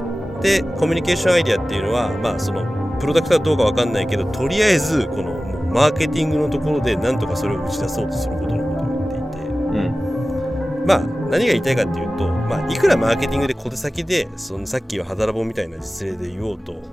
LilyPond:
<<
  \new Staff \with { instrumentName = "Synth texture" } { \time 4/4 \key c \minor \tempo 4 = 89 <bes bes'>1~ | <bes bes'>1 | <c' c''>1~ | <c' c''>1~ |
<c' c''>1 | }
  \new Staff \with { instrumentName = "Analog synth pad" } { \clef bass \time 4/4 \key c \minor << { <g, c'>1~ | <g, c'>1 | <ees d'>1~ | <ees d'>1 |
<f aes'>1 | } \\ { d1 | c1 | c'1~ | c'1~ |
c'1 | } >> }
  \new Staff \with { instrumentName = "Synth arpeggio sound" } { \clef bass \time 4/4 \key c \minor g,16 c,16 f,16 d,16 g,16 d,16 g,16 bes,16 g,16 c,16 f,16 d,16 g,16 d,16 g,16 bes,16 | g,16 c,16 f,16 d,16 g,16 d,16 g,16 bes,16 g,16 c,16 d,16 d,16 f,16 d,16 g,16 d,16 | c,16 f,16 bes,16 g,16 c16 g,16 c,16 ees16 c,16 f,16 bes,16 g,16 c16 g,16 c,16 ees16 | c,16 f,16 bes,16 g,16 c16 g,16 c,16 ees16 c,16 f,16 bes,16 g,16 c16 g,16 c,16 ees16 |
f,16 bes,16 ees16 c16 f16 c16 f,16 aes16 f,16 bes,16 ees16 c16 f16 c16 f,16 aes16 | }
  \new Staff \with { instrumentName = "Synth drone" } { \clef bass \time 4/4 \key c \minor r1 | r1 | c,1~ | c,1 |
f,1 | }
>>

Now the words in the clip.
でコミュニケーションアイディアっていうのはまあそのプロダクトはどうかわかんないけどとりあえずこのもうマーケティングのところでなんとかそれを打ち出そうとすることのことを言っていて。うん。まあ何が言いたいかっていうと、まあ、いくらマーケティングで小手先でそのさっきの肌ラボみたいな実例で言おうと